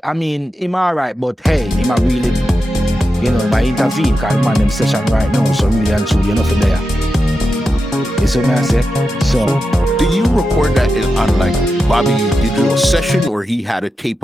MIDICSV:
0, 0, Header, 1, 5, 480
1, 0, Start_track
1, 0, Key_signature, -4, "minor"
1, 0, Tempo, 517241
1, 1349, Time_signature, 4, 2, 24, 8
1, 12321, End_track
2, 0, Start_track
2, 0, Title_t, "Analog polysynth"
2, 0, Program_c, 0, 90
2, 9031, Note_on_c, 0, 70, 99
2, 9509, Note_on_c, 0, 68, 94
2, 9525, Note_off_c, 0, 70, 0
2, 9987, Note_on_c, 0, 67, 96
2, 10004, Note_off_c, 0, 68, 0
2, 10435, Note_off_c, 0, 67, 0
2, 10465, Note_on_c, 0, 65, 95
2, 10946, Note_on_c, 0, 68, 109
2, 10962, Note_off_c, 0, 65, 0
2, 11670, Note_on_c, 0, 73, 110
2, 11690, Note_off_c, 0, 68, 0
2, 12321, Note_off_c, 0, 73, 0
2, 12321, End_track
3, 0, Start_track
3, 0, Title_t, "String machine"
3, 0, Program_c, 1, 50
3, 1348, Note_on_c, 1, 53, 73
3, 1348, Note_on_c, 1, 68, 67
3, 1349, Note_on_c, 1, 56, 69
3, 1349, Note_on_c, 1, 60, 67
3, 1349, Note_on_c, 1, 72, 80
3, 3250, Note_off_c, 1, 60, 0
3, 3250, Note_off_c, 1, 72, 0
3, 3270, Note_on_c, 1, 61, 69
3, 3270, Note_on_c, 1, 73, 83
3, 5152, Note_off_c, 1, 53, 0
3, 5152, Note_off_c, 1, 56, 0
3, 5152, Note_off_c, 1, 68, 0
3, 5170, Note_off_c, 1, 61, 0
3, 5171, Note_off_c, 1, 73, 0
3, 5188, Note_on_c, 1, 63, 71
3, 5188, Note_on_c, 1, 75, 83
3, 5189, Note_on_c, 1, 55, 73
3, 5189, Note_on_c, 1, 58, 66
3, 5190, Note_on_c, 1, 70, 67
3, 7090, Note_off_c, 1, 55, 0
3, 7090, Note_off_c, 1, 63, 0
3, 7090, Note_off_c, 1, 75, 0
3, 7110, Note_on_c, 1, 61, 67
3, 7111, Note_on_c, 1, 53, 76
3, 7111, Note_on_c, 1, 73, 79
3, 8992, Note_off_c, 1, 58, 0
3, 8993, Note_off_c, 1, 70, 0
3, 9010, Note_off_c, 1, 61, 0
3, 9011, Note_off_c, 1, 73, 0
3, 9030, Note_on_c, 1, 60, 71
3, 9030, Note_on_c, 1, 65, 66
3, 9030, Note_on_c, 1, 72, 83
3, 9031, Note_on_c, 1, 56, 69
3, 10931, Note_off_c, 1, 60, 0
3, 10931, Note_off_c, 1, 72, 0
3, 10949, Note_on_c, 1, 61, 70
3, 10950, Note_on_c, 1, 73, 86
3, 12321, Note_off_c, 1, 53, 0
3, 12321, Note_off_c, 1, 56, 0
3, 12321, Note_off_c, 1, 61, 0
3, 12321, Note_off_c, 1, 65, 0
3, 12321, Note_off_c, 1, 73, 0
3, 12321, End_track
4, 0, Start_track
4, 0, Title_t, "Analog synth bass"
4, 0, Program_c, 2, 38
4, 1349, Note_on_c, 2, 41, 102
4, 1451, Note_off_c, 2, 41, 0
4, 1589, Note_on_c, 2, 29, 87
4, 1691, Note_off_c, 2, 29, 0
4, 1830, Note_on_c, 2, 41, 96
4, 1931, Note_off_c, 2, 41, 0
4, 2068, Note_on_c, 2, 29, 94
4, 2272, Note_off_c, 2, 29, 0
4, 2310, Note_on_c, 2, 41, 97
4, 2411, Note_off_c, 2, 41, 0
4, 2549, Note_on_c, 2, 29, 79
4, 2753, Note_off_c, 2, 29, 0
4, 2790, Note_on_c, 2, 41, 88
4, 2994, Note_off_c, 2, 41, 0
4, 3030, Note_on_c, 2, 29, 99
4, 3131, Note_off_c, 2, 29, 0
4, 3270, Note_on_c, 2, 37, 100
4, 3372, Note_off_c, 2, 37, 0
4, 3508, Note_on_c, 2, 49, 91
4, 3611, Note_off_c, 2, 49, 0
4, 3750, Note_on_c, 2, 37, 99
4, 3851, Note_off_c, 2, 37, 0
4, 3989, Note_on_c, 2, 49, 92
4, 4193, Note_off_c, 2, 49, 0
4, 4230, Note_on_c, 2, 37, 94
4, 4332, Note_off_c, 2, 37, 0
4, 4468, Note_on_c, 2, 49, 78
4, 4570, Note_off_c, 2, 49, 0
4, 4709, Note_on_c, 2, 37, 81
4, 4913, Note_off_c, 2, 37, 0
4, 4948, Note_on_c, 2, 49, 86
4, 5153, Note_off_c, 2, 49, 0
4, 5190, Note_on_c, 2, 39, 97
4, 5291, Note_off_c, 2, 39, 0
4, 5429, Note_on_c, 2, 27, 87
4, 5531, Note_off_c, 2, 27, 0
4, 5669, Note_on_c, 2, 39, 94
4, 5771, Note_off_c, 2, 39, 0
4, 5910, Note_on_c, 2, 27, 94
4, 6113, Note_off_c, 2, 27, 0
4, 6150, Note_on_c, 2, 39, 95
4, 6251, Note_off_c, 2, 39, 0
4, 6389, Note_on_c, 2, 27, 79
4, 6593, Note_off_c, 2, 27, 0
4, 6630, Note_on_c, 2, 39, 87
4, 6833, Note_off_c, 2, 39, 0
4, 6869, Note_on_c, 2, 27, 95
4, 6971, Note_off_c, 2, 27, 0
4, 7110, Note_on_c, 2, 37, 99
4, 7211, Note_off_c, 2, 37, 0
4, 7350, Note_on_c, 2, 49, 88
4, 7452, Note_off_c, 2, 49, 0
4, 7590, Note_on_c, 2, 37, 97
4, 7691, Note_off_c, 2, 37, 0
4, 7828, Note_on_c, 2, 49, 94
4, 8032, Note_off_c, 2, 49, 0
4, 8070, Note_on_c, 2, 37, 90
4, 8171, Note_off_c, 2, 37, 0
4, 8308, Note_on_c, 2, 49, 77
4, 8410, Note_off_c, 2, 49, 0
4, 8550, Note_on_c, 2, 37, 96
4, 8651, Note_off_c, 2, 37, 0
4, 8788, Note_on_c, 2, 49, 86
4, 8890, Note_off_c, 2, 49, 0
4, 9030, Note_on_c, 2, 41, 101
4, 9131, Note_off_c, 2, 41, 0
4, 9269, Note_on_c, 2, 29, 90
4, 9371, Note_off_c, 2, 29, 0
4, 9510, Note_on_c, 2, 41, 97
4, 9611, Note_off_c, 2, 41, 0
4, 9748, Note_on_c, 2, 29, 95
4, 9953, Note_off_c, 2, 29, 0
4, 9989, Note_on_c, 2, 41, 97
4, 10091, Note_off_c, 2, 41, 0
4, 10228, Note_on_c, 2, 29, 83
4, 10432, Note_off_c, 2, 29, 0
4, 10470, Note_on_c, 2, 41, 85
4, 10673, Note_off_c, 2, 41, 0
4, 10709, Note_on_c, 2, 29, 96
4, 10811, Note_off_c, 2, 29, 0
4, 10949, Note_on_c, 2, 37, 103
4, 11051, Note_off_c, 2, 37, 0
4, 11188, Note_on_c, 2, 49, 90
4, 11291, Note_off_c, 2, 49, 0
4, 11429, Note_on_c, 2, 37, 100
4, 11531, Note_off_c, 2, 37, 0
4, 11669, Note_on_c, 2, 49, 94
4, 11873, Note_off_c, 2, 49, 0
4, 11910, Note_on_c, 2, 37, 93
4, 12011, Note_off_c, 2, 37, 0
4, 12150, Note_on_c, 2, 49, 80
4, 12251, Note_off_c, 2, 49, 0
4, 12321, End_track
5, 0, Start_track
5, 0, Title_t, "Drums"
5, 1350, Note_on_c, 9, 36, 104
5, 1350, Note_on_c, 9, 42, 89
5, 1442, Note_off_c, 9, 42, 0
5, 1443, Note_off_c, 9, 36, 0
5, 1464, Note_on_c, 9, 42, 53
5, 1557, Note_off_c, 9, 42, 0
5, 1585, Note_on_c, 9, 42, 72
5, 1677, Note_off_c, 9, 42, 0
5, 1707, Note_on_c, 9, 42, 58
5, 1799, Note_off_c, 9, 42, 0
5, 1826, Note_on_c, 9, 42, 84
5, 1830, Note_on_c, 9, 36, 93
5, 1919, Note_off_c, 9, 42, 0
5, 1923, Note_off_c, 9, 36, 0
5, 1946, Note_on_c, 9, 42, 55
5, 2039, Note_off_c, 9, 42, 0
5, 2072, Note_on_c, 9, 42, 48
5, 2165, Note_off_c, 9, 42, 0
5, 2184, Note_on_c, 9, 42, 54
5, 2277, Note_off_c, 9, 42, 0
5, 2310, Note_on_c, 9, 36, 113
5, 2311, Note_on_c, 9, 42, 88
5, 2403, Note_off_c, 9, 36, 0
5, 2404, Note_off_c, 9, 42, 0
5, 2427, Note_on_c, 9, 42, 49
5, 2520, Note_off_c, 9, 42, 0
5, 2551, Note_on_c, 9, 42, 74
5, 2644, Note_off_c, 9, 42, 0
5, 2667, Note_on_c, 9, 42, 50
5, 2760, Note_off_c, 9, 42, 0
5, 2790, Note_on_c, 9, 36, 98
5, 2794, Note_on_c, 9, 42, 100
5, 2883, Note_off_c, 9, 36, 0
5, 2887, Note_off_c, 9, 42, 0
5, 2916, Note_on_c, 9, 42, 49
5, 3009, Note_off_c, 9, 42, 0
5, 3021, Note_on_c, 9, 42, 72
5, 3114, Note_off_c, 9, 42, 0
5, 3149, Note_on_c, 9, 42, 49
5, 3242, Note_off_c, 9, 42, 0
5, 3270, Note_on_c, 9, 36, 111
5, 3277, Note_on_c, 9, 42, 95
5, 3363, Note_off_c, 9, 36, 0
5, 3370, Note_off_c, 9, 42, 0
5, 3386, Note_on_c, 9, 42, 48
5, 3479, Note_off_c, 9, 42, 0
5, 3501, Note_on_c, 9, 42, 67
5, 3594, Note_off_c, 9, 42, 0
5, 3630, Note_on_c, 9, 42, 57
5, 3723, Note_off_c, 9, 42, 0
5, 3750, Note_on_c, 9, 36, 99
5, 3753, Note_on_c, 9, 42, 96
5, 3843, Note_off_c, 9, 36, 0
5, 3846, Note_off_c, 9, 42, 0
5, 3865, Note_on_c, 9, 42, 47
5, 3958, Note_off_c, 9, 42, 0
5, 3991, Note_on_c, 9, 42, 51
5, 4084, Note_off_c, 9, 42, 0
5, 4110, Note_on_c, 9, 42, 45
5, 4203, Note_off_c, 9, 42, 0
5, 4225, Note_on_c, 9, 42, 88
5, 4230, Note_on_c, 9, 36, 119
5, 4318, Note_off_c, 9, 42, 0
5, 4322, Note_off_c, 9, 36, 0
5, 4349, Note_on_c, 9, 42, 47
5, 4441, Note_off_c, 9, 42, 0
5, 4473, Note_on_c, 9, 42, 71
5, 4566, Note_off_c, 9, 42, 0
5, 4590, Note_on_c, 9, 42, 51
5, 4682, Note_off_c, 9, 42, 0
5, 4706, Note_on_c, 9, 42, 89
5, 4710, Note_on_c, 9, 36, 100
5, 4799, Note_off_c, 9, 42, 0
5, 4802, Note_off_c, 9, 36, 0
5, 4827, Note_on_c, 9, 42, 58
5, 4920, Note_off_c, 9, 42, 0
5, 4953, Note_on_c, 9, 42, 76
5, 5046, Note_off_c, 9, 42, 0
5, 5063, Note_on_c, 9, 42, 56
5, 5156, Note_off_c, 9, 42, 0
5, 5189, Note_on_c, 9, 36, 118
5, 5191, Note_on_c, 9, 42, 87
5, 5282, Note_off_c, 9, 36, 0
5, 5284, Note_off_c, 9, 42, 0
5, 5305, Note_on_c, 9, 42, 45
5, 5397, Note_off_c, 9, 42, 0
5, 5433, Note_on_c, 9, 42, 76
5, 5526, Note_off_c, 9, 42, 0
5, 5546, Note_on_c, 9, 42, 47
5, 5639, Note_off_c, 9, 42, 0
5, 5667, Note_on_c, 9, 42, 86
5, 5669, Note_on_c, 9, 36, 99
5, 5760, Note_off_c, 9, 42, 0
5, 5762, Note_off_c, 9, 36, 0
5, 5783, Note_on_c, 9, 42, 49
5, 5876, Note_off_c, 9, 42, 0
5, 5907, Note_on_c, 9, 42, 46
5, 5999, Note_off_c, 9, 42, 0
5, 6027, Note_on_c, 9, 42, 50
5, 6120, Note_off_c, 9, 42, 0
5, 6142, Note_on_c, 9, 42, 88
5, 6150, Note_on_c, 9, 36, 115
5, 6235, Note_off_c, 9, 42, 0
5, 6242, Note_off_c, 9, 36, 0
5, 6268, Note_on_c, 9, 42, 46
5, 6360, Note_off_c, 9, 42, 0
5, 6396, Note_on_c, 9, 42, 67
5, 6489, Note_off_c, 9, 42, 0
5, 6510, Note_on_c, 9, 42, 51
5, 6602, Note_off_c, 9, 42, 0
5, 6629, Note_on_c, 9, 42, 92
5, 6630, Note_on_c, 9, 36, 101
5, 6722, Note_off_c, 9, 42, 0
5, 6723, Note_off_c, 9, 36, 0
5, 6751, Note_on_c, 9, 42, 51
5, 6844, Note_off_c, 9, 42, 0
5, 6869, Note_on_c, 9, 42, 66
5, 6961, Note_off_c, 9, 42, 0
5, 6984, Note_on_c, 9, 42, 51
5, 7076, Note_off_c, 9, 42, 0
5, 7109, Note_on_c, 9, 42, 79
5, 7110, Note_on_c, 9, 36, 114
5, 7202, Note_off_c, 9, 42, 0
5, 7203, Note_off_c, 9, 36, 0
5, 7224, Note_on_c, 9, 42, 52
5, 7317, Note_off_c, 9, 42, 0
5, 7353, Note_on_c, 9, 42, 66
5, 7446, Note_off_c, 9, 42, 0
5, 7468, Note_on_c, 9, 42, 52
5, 7561, Note_off_c, 9, 42, 0
5, 7590, Note_on_c, 9, 36, 98
5, 7590, Note_on_c, 9, 42, 89
5, 7683, Note_off_c, 9, 36, 0
5, 7683, Note_off_c, 9, 42, 0
5, 7715, Note_on_c, 9, 42, 47
5, 7808, Note_off_c, 9, 42, 0
5, 7831, Note_on_c, 9, 42, 49
5, 7924, Note_off_c, 9, 42, 0
5, 7947, Note_on_c, 9, 42, 52
5, 8040, Note_off_c, 9, 42, 0
5, 8070, Note_on_c, 9, 36, 112
5, 8072, Note_on_c, 9, 42, 90
5, 8163, Note_off_c, 9, 36, 0
5, 8165, Note_off_c, 9, 42, 0
5, 8183, Note_on_c, 9, 42, 56
5, 8276, Note_off_c, 9, 42, 0
5, 8308, Note_on_c, 9, 42, 65
5, 8401, Note_off_c, 9, 42, 0
5, 8436, Note_on_c, 9, 42, 46
5, 8529, Note_off_c, 9, 42, 0
5, 8545, Note_on_c, 9, 42, 94
5, 8550, Note_on_c, 9, 36, 105
5, 8637, Note_off_c, 9, 42, 0
5, 8642, Note_off_c, 9, 36, 0
5, 8672, Note_on_c, 9, 42, 52
5, 8765, Note_off_c, 9, 42, 0
5, 8797, Note_on_c, 9, 42, 63
5, 8890, Note_off_c, 9, 42, 0
5, 8919, Note_on_c, 9, 42, 47
5, 9012, Note_off_c, 9, 42, 0
5, 9030, Note_on_c, 9, 36, 105
5, 9035, Note_on_c, 9, 42, 82
5, 9123, Note_off_c, 9, 36, 0
5, 9128, Note_off_c, 9, 42, 0
5, 9156, Note_on_c, 9, 42, 52
5, 9248, Note_off_c, 9, 42, 0
5, 9270, Note_on_c, 9, 42, 65
5, 9363, Note_off_c, 9, 42, 0
5, 9389, Note_on_c, 9, 42, 47
5, 9482, Note_off_c, 9, 42, 0
5, 9510, Note_on_c, 9, 36, 95
5, 9512, Note_on_c, 9, 42, 79
5, 9602, Note_off_c, 9, 36, 0
5, 9605, Note_off_c, 9, 42, 0
5, 9633, Note_on_c, 9, 42, 48
5, 9726, Note_off_c, 9, 42, 0
5, 9749, Note_on_c, 9, 42, 43
5, 9842, Note_off_c, 9, 42, 0
5, 9870, Note_on_c, 9, 42, 51
5, 9963, Note_off_c, 9, 42, 0
5, 9988, Note_on_c, 9, 42, 88
5, 9989, Note_on_c, 9, 36, 111
5, 10081, Note_off_c, 9, 42, 0
5, 10082, Note_off_c, 9, 36, 0
5, 10106, Note_on_c, 9, 42, 52
5, 10199, Note_off_c, 9, 42, 0
5, 10230, Note_on_c, 9, 42, 74
5, 10322, Note_off_c, 9, 42, 0
5, 10358, Note_on_c, 9, 42, 54
5, 10450, Note_off_c, 9, 42, 0
5, 10469, Note_on_c, 9, 36, 101
5, 10470, Note_on_c, 9, 42, 91
5, 10562, Note_off_c, 9, 36, 0
5, 10563, Note_off_c, 9, 42, 0
5, 10595, Note_on_c, 9, 42, 48
5, 10688, Note_off_c, 9, 42, 0
5, 10708, Note_on_c, 9, 42, 68
5, 10800, Note_off_c, 9, 42, 0
5, 10829, Note_on_c, 9, 42, 54
5, 10922, Note_off_c, 9, 42, 0
5, 10949, Note_on_c, 9, 36, 102
5, 10949, Note_on_c, 9, 42, 95
5, 11042, Note_off_c, 9, 36, 0
5, 11042, Note_off_c, 9, 42, 0
5, 11067, Note_on_c, 9, 42, 50
5, 11160, Note_off_c, 9, 42, 0
5, 11191, Note_on_c, 9, 42, 80
5, 11283, Note_off_c, 9, 42, 0
5, 11308, Note_on_c, 9, 42, 47
5, 11401, Note_off_c, 9, 42, 0
5, 11429, Note_on_c, 9, 36, 90
5, 11433, Note_on_c, 9, 42, 94
5, 11522, Note_off_c, 9, 36, 0
5, 11526, Note_off_c, 9, 42, 0
5, 11557, Note_on_c, 9, 42, 50
5, 11650, Note_off_c, 9, 42, 0
5, 11671, Note_on_c, 9, 42, 44
5, 11764, Note_off_c, 9, 42, 0
5, 11786, Note_on_c, 9, 42, 57
5, 11879, Note_off_c, 9, 42, 0
5, 11908, Note_on_c, 9, 42, 78
5, 11910, Note_on_c, 9, 36, 110
5, 12001, Note_off_c, 9, 42, 0
5, 12002, Note_off_c, 9, 36, 0
5, 12028, Note_on_c, 9, 42, 53
5, 12121, Note_off_c, 9, 42, 0
5, 12146, Note_on_c, 9, 42, 74
5, 12239, Note_off_c, 9, 42, 0
5, 12270, Note_on_c, 9, 42, 49
5, 12321, Note_off_c, 9, 42, 0
5, 12321, End_track
0, 0, End_of_file